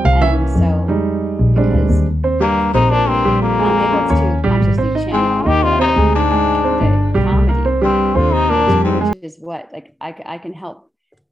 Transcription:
Already playing: F3 G3 C4
0.04 C2 F5
0.21 E3 A#3 C#4 E5
0.55 F2
0.88 G3 G#3 D#4
1.39 A#1
1.56 G3 G#3 C4 D4
1.72 D2
1.89 D#2
2.24 C4 C5
2.40 G2 G3 A#3 G4
2.73 A#1 C3 C4 D#4 C5
2.91 A#2 D4
3.07 G2 A#3 C4 A#4
3.25 A#1 G3 G4
3.41 F2 A#3
3.59 G#3 G#4
3.92 C#4 C#5
4.10 D#2 C#4 C#5
4.44 A#1 G3 G4
4.60 G#1
4.78 C4 C5
4.95 D#4 D#5
5.12 G#2 G#3 C4 G#4
5.41 D3 F4
5.45 D#2 D#3 D#4 G4 D#5
5.63 C3 F4
5.79 C3 C4 D#4 C5
5.96 D2 G#3 G#4
6.15 G#2 D4
6.30 G#3 G#4
6.64 C4 C5
6.81 G1 D4 D5
7.14 B1 G3 G4
7.31 C2
7.49 A#3 A#4
7.65 C4 C5
7.81 G2 G3 C4 G4
8.15 D#2 D3 C4 F4 C5
8.33 C3 D#4
8.50 A#2 A#3 D4 A#4
8.66 F2 G3 G4
8.84 G#2 C4
9.01 G#3 G#4

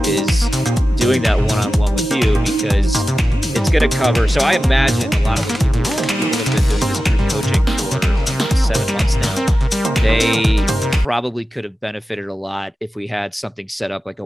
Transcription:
Already playing: A#3 D#4 G4 C5 A#5
0.04 C3, closed hi-hat, open hi-hat, maracas
0.17 G3, closed hi-hat, maracas
0.28 D#3, kick, snare, clap, closed hi-hat, maracas
0.41 A#3, snare, closed hi-hat
0.53 C3, snare, closed hi-hat, open hi-hat, maracas
0.66 A#2 A#3 D#4 G4 C5, closed hi-hat, maracas
0.76 D#4, kick, closed hi-hat, maracas
0.90 C3
1.01 G3 A#3 D#4 G4 C5, mid tom, open hi-hat, maracas
1.13 D#3, closed hi-hat, maracas
1.25 A#3, kick, snare, clap, closed hi-hat, maracas
1.38 C3, mid tom
1.49 A#2, closed hi-hat, mid tom, open hi-hat, maracas
1.62 D#4, closed hi-hat, maracas
1.73 C3, kick, closed hi-hat, maracas
1.87 G3, closed hi-hat
1.98 D#3, closed hi-hat, open hi-hat, maracas
2.11 A#3 D#4 G4 C5, closed hi-hat, maracas
2.22 C3, kick, snare, clap, closed hi-hat, maracas
2.35 A#2 A#3 D#4 G4 C5, closed hi-hat
2.46 D#4, snare, closed hi-hat, open hi-hat, maracas
2.59 C3, closed hi-hat, maracas
2.70 G3, kick, closed hi-hat, maracas
2.83 D#3, closed hi-hat
2.94 A#3 D#4 G4 C5, closed hi-hat, mid tom, open hi-hat, maracas
3.07 C3, closed hi-hat, maracas
3.18 A#2, kick, snare, clap, closed hi-hat, maracas
3.32 D#4, closed hi-hat, mid tom
3.43 C3, closed hi-hat, open hi-hat, maracas
3.55 G3, snare, closed hi-hat, mid tom, maracas
3.67 D#3, kick, closed hi-hat, maracas
3.80 A#3 D#4 G4 C5, closed hi-hat
3.91 C3, closed hi-hat, open hi-hat, maracas
4.04 A#2, closed hi-hat, maracas
4.15 D#4, kick, snare, clap, closed hi-hat, maracas
4.28 C3, snare, closed hi-hat
4.40 G3, snare, closed hi-hat, open hi-hat, maracas
4.53 D#3 A#3 D#4 G4 C5, closed hi-hat, maracas
4.63 A#3, kick, closed hi-hat, maracas
4.77 C3
4.88 A#2 A#3 D#4 G4 C5, mid tom, open hi-hat, maracas
5.00 D#4, closed hi-hat, maracas
5.12 C3, kick, snare, clap, closed hi-hat, maracas
5.25 G3, closed hi-hat, mid tom
5.36 D#3, snare, closed hi-hat, mid tom, open hi-hat, maracas
5.43 snare, closed hi-hat
5.49 A#3, snare, closed hi-hat, maracas
5.55 snare, closed hi-hat
5.60 C3, kick, closed hi-hat, maracas
5.74 A#2, closed hi-hat
5.85 D#4, snare, closed hi-hat, open hi-hat, maracas
5.91 snare, closed hi-hat
5.98 C3 A#3 D#4 G4 C5, snare, closed hi-hat, maracas
6.04 snare, closed hi-hat
6.09 G3, snare, clap, closed hi-hat, maracas
6.22 D#3 A#3 D#4 G4 C5, closed hi-hat
6.33 A#3, snare, closed hi-hat, open hi-hat, maracas
6.40 snare, closed hi-hat
6.46 C3, snare, closed hi-hat, maracas
6.52 snare, closed hi-hat
6.57 C3 A#4, kick, closed hi-hat, crash, maracas
6.70 D#3, closed hi-hat
6.82 A#3 C4 D#4 G4 C5, closed hi-hat, mid tom, open hi-hat, maracas
6.95 C3, closed hi-hat, maracas
7.06 C3, kick, snare, clap, closed hi-hat, maracas
7.19 G3, closed hi-hat, mid tom
7.30 C3, closed hi-hat, open hi-hat, maracas
7.43 C3, closed hi-hat, mid tom, maracas
7.54 D#3, kick, closed hi-hat, maracas
7.67 A#3 C4 D#4 G4 C5, snare
7.78 C3, closed hi-hat, open hi-hat, maracas
7.91 C3, closed hi-hat, maracas
8.03 G3, kick, snare, clap, closed hi-hat, maracas
8.16 C3, snare
8.27 C3, snare, closed hi-hat, open hi-hat, maracas
8.40 D#3 A#3 D#4 G4 C5, snare, closed hi-hat, maracas
8.51 C4, kick, closed hi-hat, maracas
8.64 C3, closed hi-hat
8.75 C3 A#3 D#4 G4 C5, mid tom, open hi-hat, maracas
8.88 G3, clap, closed hi-hat, maracas
8.99 C3, kick, snare, clap, closed hi-hat, maracas
9.12 C3, mid tom
9.23 D#3, snare, closed hi-hat, mid tom, open hi-hat, maracas
9.36 C4, closed hi-hat, maracas
9.48 C3, kick, snare, closed hi-hat, maracas
9.61 C3, closed hi-hat
9.72 G3, closed hi-hat, open hi-hat, maracas
9.85 C3 A#3 D#4 G4 C5, closed hi-hat, maracas
9.96 C3, kick, snare, clap, closed hi-hat, maracas
10.09 D#3 A#3 D#4 G4 C5
10.20 C4, snare, closed hi-hat, open hi-hat, maracas
10.33 C3, closed hi-hat, maracas
10.44 C3, kick, closed hi-hat, maracas
10.57 G3, closed hi-hat
10.68 C3 A#3 D#4 G4 C5, closed hi-hat, mid tom, open hi-hat, maracas
10.82 C3, closed hi-hat, maracas
10.93 D#3, kick, snare, clap, closed hi-hat, maracas

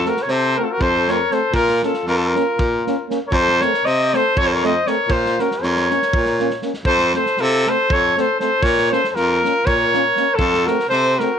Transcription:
0.03 A3 C4 F#4, snare
0.08 A#4
0.17 snare
0.22 A#4 C#5
0.27 C3 A4 C5, snare
0.57 A3 C4 F#4 A#4
0.64 F4 A4
0.71 F#4 A#4
0.80 F2 A4 C5, kick
1.08 A3 C4 A#4 C#5, snare
1.31 A3 C4 A4 C5, snare
1.53 A#2 F4 A#4, kick
1.68 snare
1.83 A#3 C#4 F4 A4, snare
1.94 snare
2.05 F2 F4 A#4, snare
2.15 F4 A4
2.25 F4 A#4
2.34 A#3 C#4, snare
2.58 A#2, kick
2.86 A#3 C#4, snare
3.09 A#3 C#4, snare
3.27 A4 A#4 C#5
3.32 F2 C5, kick
3.48 snare
3.60 A3 C4 A#4 C#5, snare
3.74 snare
3.84 C3 C5 D#5, snare
4.13 A3 C4 A4 C5, snare
4.36 F2 A4 C#5, kick
4.46 A4 C5
4.52 A#4 C#5
4.63 A3 C4 C5 D#5, snare
4.86 A3 C4 A#4 C#5, snare
5.08 A#2 F4 C5, kick
5.26 snare
5.38 A#3 C#4 F#4 A#4, snare
5.51 snare
5.62 F2 A#4 C#5, snare
5.76 snare
5.90 A#3 C#4, snare
6.02 snare
6.13 A#2, kick
6.25 snare
6.39 A#3 C#4, snare
6.50 snare
6.62 A#3 C#4, snare
6.73 snare
6.85 F2 A4 C5, kick
6.98 snare
7.14 A3 C4 A4 C5, snare
7.26 snare
7.37 C3 F4 A4, snare
7.65 A3 C4 A4, snare
7.69 C5
7.90 F2 A4 C#5, kick
8.17 A3 C4 A4 C5, snare
8.40 A3 C4 A4 C5, snare
8.62 A#2 A#4 C#5, kick
8.78 snare
8.91 A#3 C#4 A4 C5, snare
9.04 snare
9.09 F2 A4 C5
9.15 F4 A#4, snare
9.42 A#3 C#4, snare
9.65 A#2 A#4 C#5, kick
9.93 A#3 C#4, snare
10.16 A#3 C#4, snare
10.35 F2 F4 A4, kick
10.53 snare
10.65 A3 C4 F#4 A#4, snare
10.79 snare
10.89 C3 A4 C5, snare
11.17 A3 F#4 A#4, snare
11.22 C4

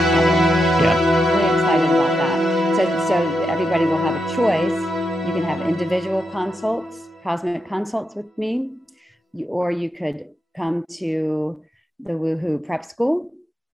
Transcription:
Already playing: E2 E3 F#3 E4 F#4 B4 F#5
2.14 G2

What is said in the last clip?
together. Yeah really excited about that. So, so everybody will have a choice. You can have individual consults, cosmic consults with me, or you could come to the Woohoo Prep School,